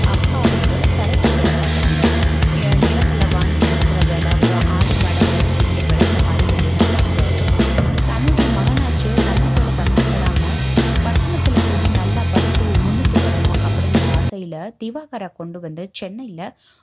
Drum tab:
CC |----------------|x---------------|----------------|x---------------|
RD |x-x-x-x-x-x-x---|--x-x-x-x-x-x-x-|x-x-x-x-x-x-x-x-|--x-x-x-x-x-x-x-|
SD |----o-------o-o-|----o-------o---|----o-------o---|----o-------o---|
FT |----------------|----------------|----------------|----------------|
BD |ooo---o-o--o----|--o---o-o--o--o-|ooo---o-o--o--o-|ooo---o-o--o--o-|

CC |----------------|x---x---x---x---|x---x---x---x---|x---x---x---x---|
RD |x-x-x-x-x-x-----|----------------|----------------|----------------|
SD |----o-------o---|----o-------o---|----o-------o---|----o-------o---|
FT |--------------o-|----------------|----------------|----------------|
BD |ooo---o-o--o----|o--o---oo-----o-|o--o---oo-----o-|o--o---oo-----o-|

CC |x---x---x---x---|
RD |----------------|
SD |----o-------o---|
FT |----------------|
BD |o--o---oo-----o-|